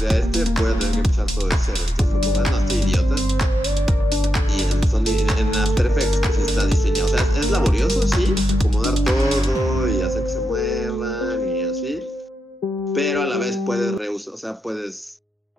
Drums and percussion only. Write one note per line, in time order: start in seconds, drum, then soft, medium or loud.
0.10 kick loud
0.10 closed hi-hat medium
0.34 open hi-hat loud
0.46 closed hi-hat soft
0.57 kick loud
0.57 clap loud
0.57 closed hi-hat medium
0.81 open hi-hat loud
0.93 closed hi-hat soft
1.05 kick loud
1.05 closed hi-hat medium
1.28 open hi-hat loud
1.40 closed hi-hat soft
1.52 kick loud
1.52 clap loud
1.52 closed hi-hat medium
1.64 closed hi-hat soft
1.75 open hi-hat loud
1.88 closed hi-hat medium
1.99 kick loud
1.99 closed hi-hat medium
2.23 open hi-hat loud
2.35 closed hi-hat soft
2.46 kick loud
2.46 clap loud
2.46 closed hi-hat medium
2.70 open hi-hat loud
2.82 closed hi-hat soft
2.94 kick loud
2.94 closed hi-hat medium
3.17 open hi-hat loud
3.29 closed hi-hat soft
3.41 kick loud
3.41 clap loud
3.41 closed hi-hat medium
3.64 open hi-hat loud
3.77 closed hi-hat soft
3.88 kick loud
3.88 closed hi-hat medium
4.12 open hi-hat loud
4.24 closed hi-hat soft
4.35 kick loud
4.35 clap loud
4.35 closed hi-hat medium
4.59 open hi-hat loud
4.71 closed hi-hat medium
4.83 kick loud
4.83 closed hi-hat medium
5.06 open hi-hat loud
5.18 closed hi-hat medium
5.30 kick loud
5.30 clap loud
5.30 closed hi-hat medium
5.53 open hi-hat medium
5.66 closed hi-hat medium
5.77 kick loud
5.77 closed hi-hat medium
6.01 open hi-hat medium
6.13 closed hi-hat soft
6.24 kick medium
6.24 clap loud
6.24 closed hi-hat medium
6.48 open hi-hat loud
6.60 closed hi-hat medium
6.71 kick loud
6.71 closed hi-hat medium
6.95 open hi-hat loud
7.07 closed hi-hat medium
7.19 kick medium
7.19 clap loud
7.19 closed hi-hat medium
7.42 open hi-hat loud
7.55 closed hi-hat medium
7.66 kick loud
7.66 closed hi-hat medium
7.78 closed hi-hat soft
7.90 open hi-hat loud
8.02 closed hi-hat medium
8.13 kick loud
8.13 clap loud
8.13 closed hi-hat medium
8.26 closed hi-hat soft
8.37 open hi-hat loud
8.49 closed hi-hat medium
8.61 kick loud
8.61 closed hi-hat medium
8.73 closed hi-hat soft
8.84 open hi-hat loud
8.96 closed hi-hat medium
9.08 kick loud
9.08 clap loud
9.08 closed hi-hat medium
9.20 closed hi-hat soft
9.31 open hi-hat loud
9.43 closed hi-hat medium